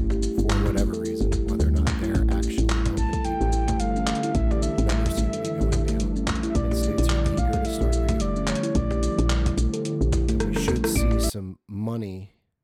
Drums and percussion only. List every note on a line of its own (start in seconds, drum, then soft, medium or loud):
0.10 cajon slap medium
0.10 shaker soft
0.23 shaker medium
0.39 shaker soft
0.50 clap medium
0.50 shaker soft
0.66 cajon bass medium
0.66 shaker soft
0.78 shaker medium
0.94 shaker soft
1.05 shaker soft
1.21 shaker soft
1.32 kick medium
1.32 cajon bass medium
1.32 cajon slap medium
1.32 shaker medium
1.48 cajon slap medium
1.48 shaker soft
1.60 shaker soft
1.76 shaker soft
1.87 kick loud
1.87 cajon bass medium
1.87 clap medium
1.87 shaker medium
2.04 shaker soft
2.15 kick loud
2.15 closed hi-hat medium
2.15 shaker soft
2.31 cajon slap medium
2.31 shaker soft
2.43 shaker medium
2.58 closed hi-hat soft
2.58 shaker soft
2.70 clap medium
2.70 shaker soft
2.86 cajon bass medium
2.86 closed hi-hat medium
2.86 shaker soft
2.97 kick medium
2.97 closed hi-hat soft
2.97 shaker medium
3.13 kick medium
3.13 closed hi-hat soft
3.13 shaker soft
3.25 closed hi-hat soft
3.25 shaker soft
3.41 shaker soft
3.53 shaker medium
3.68 cajon bass medium
3.68 cajon slap medium
3.68 closed hi-hat soft
3.68 shaker soft
3.80 closed hi-hat medium
3.80 shaker soft
3.96 shaker soft
4.07 cajon slap soft
4.07 clap medium
4.07 closed hi-hat soft
4.07 shaker medium
4.15 closed hi-hat soft
4.23 closed hi-hat soft
4.23 shaker soft
4.35 kick loud
4.35 closed hi-hat medium
4.35 shaker soft
4.51 cajon slap medium
4.51 shaker soft
4.63 shaker medium
4.78 closed hi-hat soft
4.78 shaker soft
4.90 clap medium
4.90 shaker soft
5.06 cajon bass medium
5.06 closed hi-hat medium
5.06 shaker soft
5.18 closed hi-hat soft
5.18 shaker medium
5.33 closed hi-hat soft
5.33 shaker soft
5.45 closed hi-hat medium
5.45 shaker soft
5.61 shaker soft
5.72 cajon bass medium
5.72 cajon slap medium
5.72 shaker medium
5.88 cajon slap medium
5.88 closed hi-hat soft
5.88 shaker soft
6.00 closed hi-hat medium
6.00 shaker soft
6.16 shaker soft
6.28 kick loud
6.28 cajon bass medium
6.28 clap medium
6.28 closed hi-hat soft
6.28 shaker medium
6.35 closed hi-hat soft
6.43 closed hi-hat soft
6.43 shaker soft
6.55 kick loud
6.55 closed hi-hat medium
6.55 shaker soft
6.71 cajon slap medium
6.71 shaker soft
6.83 shaker medium
6.98 closed hi-hat soft
6.98 shaker soft
7.10 clap medium
7.10 shaker soft
7.26 cajon bass medium
7.26 closed hi-hat medium
7.26 shaker soft
7.37 kick medium
7.37 closed hi-hat soft
7.37 shaker medium
7.53 kick medium
7.53 closed hi-hat soft
7.53 shaker soft
7.65 closed hi-hat medium
7.65 shaker soft
7.81 shaker soft
7.93 shaker medium
8.09 cajon bass medium
8.09 cajon slap medium
8.09 closed hi-hat soft
8.09 shaker soft
8.20 closed hi-hat medium
8.20 shaker soft
8.36 shaker soft
8.47 cajon slap soft
8.47 clap medium
8.47 closed hi-hat soft
8.47 shaker medium
8.55 closed hi-hat medium
8.63 closed hi-hat soft
8.63 shaker soft
8.75 kick loud
8.75 closed hi-hat medium
8.75 shaker soft
8.91 cajon slap medium
8.91 shaker soft
9.03 closed hi-hat soft
9.03 shaker medium
9.19 closed hi-hat soft
9.19 shaker soft
9.30 clap medium
9.30 shaker soft
9.46 cajon bass medium
9.46 closed hi-hat medium
9.46 shaker soft
9.58 closed hi-hat soft
9.58 shaker medium
9.74 closed hi-hat soft
9.74 shaker soft
9.85 closed hi-hat medium
9.85 shaker soft
10.01 shaker soft
10.12 cajon bass medium
10.12 cajon slap medium
10.12 closed hi-hat soft
10.12 shaker medium
10.28 cajon slap medium
10.28 closed hi-hat soft
10.28 shaker soft
10.40 cross-stick medium
10.40 closed hi-hat medium
10.40 shaker soft
10.56 cross-stick medium
10.56 cajon slap medium
10.56 shaker soft
10.67 cajon bass medium
10.67 kick loud
10.67 cross-stick medium
10.67 cajon slap soft
10.67 closed hi-hat soft
10.67 shaker medium
10.76 closed hi-hat soft
10.84 cross-stick medium
10.84 closed hi-hat soft
10.84 shaker soft
10.95 kick loud
10.95 closed hi-hat medium
10.95 claves medium
10.95 shaker soft
11.11 cajon slap medium
11.11 shaker soft
11.23 closed hi-hat soft
11.23 shaker medium